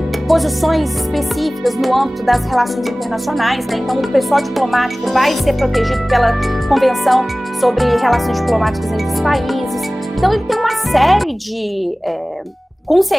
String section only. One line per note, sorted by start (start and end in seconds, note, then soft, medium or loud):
0.00 2.63 D3 medium
0.00 2.63 G3 medium
0.00 2.64 F#4 medium
0.00 2.63 B4 medium
2.66 5.37 C3 medium
2.66 5.37 G3 medium
2.66 5.37 E4 medium
2.66 5.37 B4 medium
5.40 11.24 D3 medium
5.40 8.10 G3 medium
5.40 11.24 D4 medium
5.40 8.10 F#4 medium
8.12 11.24 G3 medium
8.12 10.49 E4 medium
10.51 11.24 F#4 medium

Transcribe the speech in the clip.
posições específicas no âmbito das relações internacionais, né? Então, o pessoal diplomático vai ser protegido pela Convenção sobre Relações Diplomáticas entre os Países. Então, ele tem uma série de é,